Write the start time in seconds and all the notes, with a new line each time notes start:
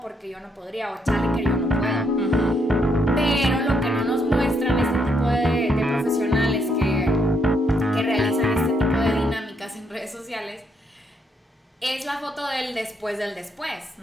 1.06 A1 B3 C#4 E4 G#4
1.44 B1 B3 C#4 E4 G#4
1.70 A1
1.82 A2
2.07 B3 C#4 E4 G#4
2.31 A1 B3 C#4 E4 A4
2.69 A1 B3 C#4 E4 G#4
2.82 F#1
2.94 G#1
3.07 A1 B3 C#4 E4 B4
3.43 B1 B3 C#4 E4 G#4
3.69 A1
3.81 A2
4.06 B3 C#4 E4 A4
4.30 A1 B3 C#4 E4 B4
4.68 A1 B3 C#4 E4 B4
4.80 C#2 B3 D#4 E4 G#4
4.94 B1
5.06 C#2
5.43 D#2 B3 D#4 E4 G#4
5.69 C#2
5.82 C#3
6.05 B3 D#4 E4 G#4
6.31 C#2 B3 D#4 E4 F#4
6.68 B3 D#4 E4 G#4
6.81 C#2
7.06 G#1 C4 D#4 F#4 A4
7.43 A1 C4 D#4 F#4 A4
7.68 G#1
7.81 G#2
8.06 C4 D#4 F#4 A4
8.18 G#2
8.30 C4 D#4 F#4 A4
8.43 G#2
8.56 D#2
8.68 C4 D#4 F#4 A4
8.80 A1
8.93 C2
9.06 C#2 B3 D#4 E4 G#4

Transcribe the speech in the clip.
Porque yo no podría, o chale que yo no puedo. Pero lo que no nos muestran este tipo de, de profesionales que, que realizan este tipo de dinámicas en redes sociales es la foto del después del después.